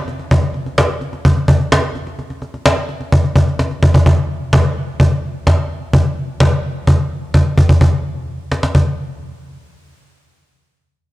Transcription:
0.08 cajon slap soft
0.19 cajon slap soft
0.31 cajon bass loud
0.43 cajon slap soft
0.54 cajon slap soft
0.66 cajon slap soft
0.78 cajon slap loud
0.89 cajon slap soft
1.01 cajon slap soft
1.13 cajon slap soft
1.25 cajon bass medium
1.37 cajon slap soft
1.48 cajon bass medium
1.60 cajon slap soft
1.72 cajon slap loud
1.84 cajon slap soft
1.95 cajon slap soft
2.07 cajon slap soft
2.19 cajon slap soft
2.30 cajon slap soft
2.42 cajon slap soft
2.54 cajon slap soft
2.66 cajon slap loud
2.77 cajon slap soft
2.89 cajon slap soft
3.01 cajon slap soft
3.12 cajon bass medium
3.24 cajon slap soft
3.36 cajon bass medium
3.47 cajon slap soft
3.59 cajon slap medium
3.71 cajon slap soft
3.83 cajon bass loud
3.94 cajon bass loud
4.06 cajon bass loud
4.53 cajon bass loud
4.53 cajon slap loud
5.00 cajon bass loud
5.47 cajon bass loud
5.47 cajon slap loud
5.94 cajon bass loud
6.40 cajon bass loud
6.40 cajon slap loud
6.87 cajon bass medium
7.34 cajon bass medium
7.34 cajon slap medium
7.58 cajon bass medium
7.69 cajon bass medium
7.81 cajon bass loud
8.52 cajon slap medium
8.63 cajon slap medium
8.75 cajon bass medium

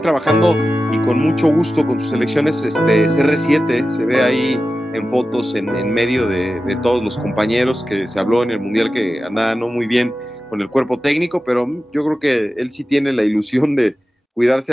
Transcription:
0.00 0.32 B2 soft
0.00 0.32 G3 soft
0.00 0.32 D4 soft
0.00 0.31 F#4 soft
0.00 0.26 B4 medium
0.00 0.29 E5 medium
0.27 2.71 A2 medium
0.27 2.70 A4 medium
0.27 2.74 C#5 medium
0.59 1.06 C#4 soft
0.89 1.36 E4 soft
1.19 1.67 C#4 soft
1.48 1.98 A3 soft
1.79 2.29 C#4 soft
2.11 2.62 A3 soft
2.43 2.95 C#4 soft
2.75 3.30 E3 soft
2.75 3.43 E4 soft
2.75 4.14 B4 medium
3.09 3.64 C#4 soft
3.45 4.00 E4 soft
3.79 4.36 C#4 soft
4.14 4.76 A3 soft
4.14 5.64 A4 soft
4.14 5.68 C#5 medium
4.53 5.15 C#4 soft
4.93 5.54 A3 soft
5.32 5.69 C#4 soft
5.67 10.20 B1 soft
5.67 9.94 B4 medium
6.17 10.67 F#2 soft
6.65 11.15 B2 soft
7.16 11.66 D3 soft
7.67 12.17 F#3 soft
8.21 12.71 B3 soft
8.76 13.08 C#4 soft
9.34 13.08 F#4 soft
9.96 13.08 B4 soft

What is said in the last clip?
trabajando y con mucho gusto con sus elecciones, este CR7, se ve ahí en fotos en, medio de, de, todos los compañeros que se habló en el Mundial que andaba no muy bien con el cuerpo técnico, pero yo creo que él sí tiene la ilusión de, cuidarse